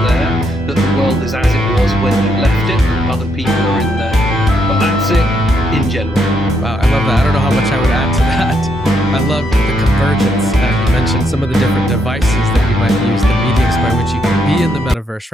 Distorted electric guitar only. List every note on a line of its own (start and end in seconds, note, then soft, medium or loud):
0.10 0.42 E2 medium
0.43 0.70 E2 medium
0.76 1.09 G2 loud
1.10 1.37 E2 medium
1.43 1.76 A2 medium
1.77 2.44 G2 loud
2.44 2.77 A2 medium
2.78 3.10 E2 medium
3.11 3.39 E2 medium
3.45 3.78 G2 loud
3.79 4.07 E2 medium
4.12 4.46 A2 loud
4.47 5.14 G2 loud
5.15 5.48 A2 loud
5.49 5.81 E2 medium
5.83 6.10 E2 medium
6.16 6.49 G2 medium
6.50 6.77 E2 medium
6.82 7.16 A2 loud
7.17 7.49 G2 loud
7.51 7.83 A2 loud
7.84 8.17 E2 medium
8.18 8.50 E2 medium
8.52 8.79 E2 medium
8.86 9.18 G2 loud
9.19 9.46 E2 medium
9.52 9.85 A2 medium
9.85 10.52 G2 loud
10.54 10.87 A2 medium
10.87 11.20 E2 medium
11.21 11.48 E2 medium
11.54 11.87 G2 loud
11.88 12.15 E2 medium
12.22 12.55 A2 loud
12.55 13.21 G2 loud
13.23 13.56 A2 medium
13.57 13.89 E2 medium
13.91 14.17 E2 medium
14.23 14.56 G2 medium
14.57 14.85 E2 medium
14.90 14.94 A2 medium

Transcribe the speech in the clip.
there, that the world is as it was when you left it and other people are in there. But that's it in general. Wow, I love that. I don't know how much I would add to that. I love the convergence. Uh, you mentioned some of the different devices that you might use, the mediums by which you can be in the metaverse,